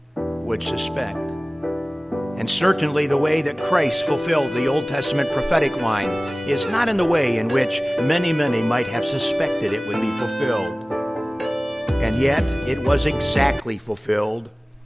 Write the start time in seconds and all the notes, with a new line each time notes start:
0.16 E2 E3 D4 E4 G4 B4
0.65 D4 E4 G4 A4
1.14 D4 E4 G4 D5
1.62 D4 E4 G4 B4
2.11 G1 G2 D4 F#4 G4 B4
2.60 D4 F#4 G4 B4
3.09 D4 F#4 G4 B4
3.58 D4 F#4 G4 B4 D5
4.07 E3 D4 E4 G4 B4
4.56 D4 E4 G4 B4
5.04 D4 E4 G4 B4 D5
5.29 D4 E4 G4 A4
5.54 D4 E4 G4 B4
5.79 B4
6.02 G2 D4 F#4 G4 A4 B4
6.28 B4
6.51 D4 F#4 G4 B4
7.00 D4 F#4 G4 B4
7.24 D4 F#4 G4 D5
7.49 D4 F#4 G4 B4 D5
7.97 E3 D4 E4 G4 B4
8.46 D4 E4 G4 B4
8.95 D4 E4 G4 B4 D5
9.20 D4 E4 G4 D5
9.44 D4 E4 G4 B4
9.69 B4
9.93 A2 C4 E4 A4 C5
10.19 C5
10.42 C4 E4 A4 C5
10.90 C4 E4 A4 D5
11.15 C4 E4 A4 C5
11.40 C4 E4 A4 C5 D5
11.88 E1 E3 D4 E4 G4 B4, kick, closed hi-hat
12.13 E1, closed hi-hat
12.37 E1 D4 E4 G4 B4, kick, snare, closed hi-hat
12.62 F#1, closed hi-hat
12.86 E1 D4 E4 G4 B4 D5, kick, closed hi-hat
13.10 E1 D4 E4 G4 A4, closed hi-hat
13.34 F#1 D4 E4 F#4 B4, kick, snare, closed hi-hat
13.41 G4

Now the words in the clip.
would suspect. And certainly, the way that Christ fulfilled the Old Testament prophetic line is not in the way in which many, many might have suspected it would be fulfilled. And yet, it was exactly fulfilled